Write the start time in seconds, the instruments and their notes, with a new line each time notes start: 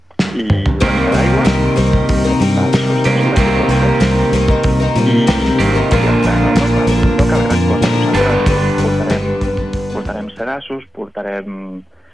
0.19 snare
0.50 mid tom
0.66 floor tom
0.80 fingered electric bass C2, twelve-string acoustic guitar C3 G3 C4 D#4 A#4, clean electric guitar C3 D#3 A#3 C4 G4, kick, open hi-hat
1.12 fingered electric bass C2, twelve-string acoustic guitar G3 C4 D#4 A#4, open hi-hat
1.45 fingered electric bass C2, twelve-string acoustic guitar C3 G3 C4 D#4 A#4, snare, open hi-hat
1.76 fingered electric bass C2, twelve-string acoustic guitar G3 C4 D#4 A#4, open hi-hat
1.93 kick
2.09 fingered electric bass C2, kick, open hi-hat
2.24 twelve-string acoustic guitar C4 D#4 A#4
2.40 fingered electric bass G2, twelve-string acoustic guitar G3 C4 D#4 A#4, open hi-hat
2.73 twelve-string acoustic guitar C3 G3 C4 D#4 A#4, fingered electric bass C3, snare, open hi-hat
3.04 fingered electric bass C3, clean electric guitar C3 D#3 A#3 C4 G4, twelve-string acoustic guitar G3 C4 D#4 A#4, open hi-hat
3.21 twelve-string acoustic guitar C4 D#4 A#4
3.36 fingered electric bass C2, clean electric guitar C3 D#3 A#3 C4 G4, twelve-string acoustic guitar C3 G3 C4 D#4 A#4, kick, open hi-hat
3.68 fingered electric bass C2, twelve-string acoustic guitar G3 C4 D#4, open hi-hat
3.72 twelve-string acoustic guitar A#4
4.00 fingered electric bass C2, twelve-string acoustic guitar C3 G3 C4 D#4 A#4, snare, open hi-hat
4.32 fingered electric bass C2, twelve-string acoustic guitar G3 C4 D#4 A#4, open hi-hat
4.48 twelve-string acoustic guitar C4 D#4 A#4, kick
4.63 fingered electric bass C2, kick, open hi-hat
4.80 twelve-string acoustic guitar C4 D#4 A#4
4.95 fingered electric bass A#2, twelve-string acoustic guitar G3 C4 D#4 A#4, open hi-hat
5.27 fingered electric bass C2, twelve-string acoustic guitar C3 G3 C4 D#4 A#4, snare, open hi-hat
5.45 snare
5.59 fingered electric bass G#1, clean electric guitar C3 D#3 A#3 C4 G4, twelve-string acoustic guitar G3 C4 D#4 A#4, open hi-hat
5.75 twelve-string acoustic guitar C4 D#4 A#4
5.91 fingered electric bass A#1, clean electric guitar A#2 D3 A#3 D4 F4, twelve-string acoustic guitar A#2 D3 F3 A#3 D4 A#4, kick, open hi-hat
6.22 fingered electric bass A#1, twelve-string acoustic guitar F3 A#3 D4 A#4, open hi-hat
6.55 fingered electric bass A#1, twelve-string acoustic guitar A#2 D3 F3 A#3 D4 A#4, snare, open hi-hat
6.86 fingered electric bass A#1, twelve-string acoustic guitar F3 A#3 D4, open hi-hat
6.90 twelve-string acoustic guitar A#4
7.03 kick
7.19 fingered electric bass A#1, kick, open hi-hat
7.35 twelve-string acoustic guitar F3 A#3 D4 A#4
7.50 fingered electric bass F2, twelve-string acoustic guitar F3 A#3 D4 A#4, open hi-hat
7.81 fingered electric bass A#2, twelve-string acoustic guitar A#2 D3 F3 A#3 D4 A#4, snare, open hi-hat
8.13 fingered electric bass G1, clean electric guitar G2 D3 G3 B3 D4 G4, twelve-string acoustic guitar G3 B3 D4, open hi-hat
8.17 twelve-string acoustic guitar B4
8.29 twelve-string acoustic guitar G3 B3 D4 B4
8.46 fingered electric bass G1, twelve-string acoustic guitar G2 D3 G3 B3 D4 B4, kick, open hi-hat
8.77 fingered electric bass G1, twelve-string acoustic guitar G3 B3 D4 B4, open hi-hat
9.10 fingered electric bass G1, twelve-string acoustic guitar G2 D3 G3 B3 D4 B4, snare, open hi-hat
9.41 fingered electric bass G1, twelve-string acoustic guitar G3 B3 D4 B4, kick, open hi-hat
9.57 twelve-string acoustic guitar G3 B3 D4 B4, kick
9.73 fingered electric bass G1, kick, open hi-hat
9.90 twelve-string acoustic guitar G3 B3 D4 B4
10.05 fingered electric bass F2, twelve-string acoustic guitar D4 B4, kick, open hi-hat
10.21 twelve-string acoustic guitar G3 B3 D4 B4
10.36 fingered electric bass G1, clean electric guitar G2 D3 G3 B3 D4 G4, twelve-string acoustic guitar G2 D3 G3 B3 D4, snare, open hi-hat
10.40 twelve-string acoustic guitar B4
10.70 fingered electric bass G1, twelve-string acoustic guitar G3 B3 D4 B4, snare
10.86 twelve-string acoustic guitar G3 B3 D4 B4, snare